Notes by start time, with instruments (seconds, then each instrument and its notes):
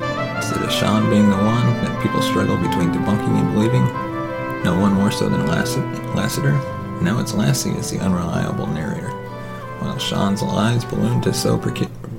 Already playing: harpsichord A3 C4
0.00 double bass section F1, harpsichord F2 D4, cello section F2, viola section D4, trumpet D5, violin section D5 D6
0.18 trumpet E5, violin section E5 E6
0.33 double bass section A1, harpsichord A2, cello section A2, trumpet F5, violin section F5 F6
0.51 trumpet E5, violin section E5 E6
0.65 double bass section B1, harpsichord B2, cello section B2, viola section B3, trumpet D5, violin section D5 D6
0.99 double bass section C2, cello section C3, harpsichord C3, violin section C5 C6, trumpet C5
1.17 violin section B4 B5, trumpet B4
1.31 double bass section D2, harpsichord D3, cello section D3, viola section A3, violin section D5 D6, trumpet D5
1.64 double bass section B1, harpsichord B2, cello section B2
1.96 double bass section A1, cello section A2, harpsichord A2, viola section C4, trumpet C5, violin section C5 C6
2.29 double bass section G1, harpsichord G2, cello section G2
2.59 double bass section F#1, cello section F#2, harpsichord A3 C4 D4, violin section A5
2.63 harpsichord F#2, trumpet A4, violin section A4
2.80 trumpet F#4, violin section F#4 F#5
2.95 double bass section E1, cello section E2, harpsichord E2, trumpet G4, violin section G4 G5
3.28 cello section D2, double bass section D2, harpsichord D2, trumpet A4, violin section A4 A5
3.61 double bass section F#1, cello section F#2, harpsichord F#2, trumpet B4, violin section B4 B5
3.92 double bass section G1, cello section G2, harpsichord G2 C4 E4, viola section E4, trumpet C5, violin section C6
3.97 violin section C5
4.11 trumpet D5, violin section D5 D6
4.27 double bass section C2, cello section C3, harpsichord C3, trumpet C5, violin section C5 C6
4.58 double bass section G1, cello section G2, harpsichord G2 D4 G4, viola section D4, violin section B5
4.62 trumpet B4, violin section B4
4.78 violin section A4 A5, trumpet A4
4.94 double bass section B1, cello section B2, harpsichord B2, trumpet B4, violin section B4 B5
5.26 double bass section C2, cello section C3, harpsichord C3 E4 G4, viola section E4, trumpet B4, violin section B4 B5
5.61 double bass section B1, cello section B2, harpsichord B2
5.94 double bass section A1, cello section A2, harpsichord A2, trumpet C5, violin section C5 C6
6.28 double bass section F1, cello section F2, harpsichord F2
6.62 double bass section G1, cello section G2, harpsichord G2
6.96 double bass section A1, cello section A2, harpsichord A2
7.29 double bass section B1, cello section B2, harpsichord B2
7.63 double bass section D2, cello section D3, harpsichord D3
7.93 cello section G2, harpsichord B3 D4 G4, viola section B3, trumpet D4
7.97 harpsichord G2, violin section D5
8.15 trumpet E4, violin section E5
8.31 viola section B3, trumpet F#4, violin section D5 F#5
8.63 cello section G2, harpsichord G2, viola section B3, trumpet G4, violin section D5 G5
8.80 trumpet A4, violin section A5
8.95 viola section B3, trumpet B4, violin section D5 B5
9.25 cello section F#2, harpsichord A3 D4
9.29 harpsichord F#2, viola section A3, violin section D5 D6, trumpet D5
9.61 viola section A3, trumpet C5, violin section D5 C6
9.94 cello section F#2, harpsichord F#2, viola section A3, trumpet B4, violin section D5 B5
10.27 viola section A3, trumpet A4, violin section D5 A5
10.56 harpsichord B3 D4
10.60 cello section G2, harpsichord G2, viola section B3, trumpet G4, violin section D5 G5
10.76 trumpet F#4, violin section F#5
10.92 viola section B3, trumpet G4, violin section D5 G5
11.09 trumpet A4, violin section A5
11.24 harpsichord G2, cello section G2, viola section B3, trumpet G4, violin section D5 G5
11.57 viola section B3, trumpet F#4, violin section D5 F#5